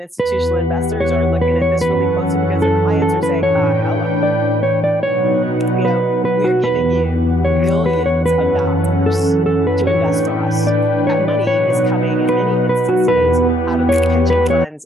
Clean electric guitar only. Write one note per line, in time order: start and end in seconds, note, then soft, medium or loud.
0.20 0.58 B4 loud
1.00 1.38 C#5 medium
1.42 1.60 B4 medium
1.62 1.81 C#5 medium
1.81 2.19 B4 medium
2.62 3.00 A4 medium
3.02 3.21 A4 medium
3.23 3.42 B4 medium
3.43 3.81 C#5 loud
4.23 4.61 D5 medium
4.63 4.82 C#5 medium
4.84 5.03 D5 medium
5.03 5.41 C#5 loud
5.85 6.22 B4 medium
6.25 6.44 B4 medium
6.44 6.63 F#4 medium
6.64 7.02 B4 loud
7.45 7.83 C#5 medium
7.86 8.05 B4 medium
8.06 8.25 C#5 medium
8.26 8.63 B4 medium
9.06 9.44 A4 medium
9.46 9.65 A4 medium
9.67 9.86 B4 medium
9.87 10.25 C#5 loud
10.67 11.05 D5 medium
11.07 11.26 C#5 medium
11.28 11.47 D5 medium
11.47 11.85 C#5 loud
12.29 12.67 B4 medium
12.69 12.88 B4 medium
12.89 13.08 F#4 medium
13.08 13.46 B4 loud
13.89 14.27 C#5 medium
14.30 14.49 B4 medium
14.50 14.65 C#5 medium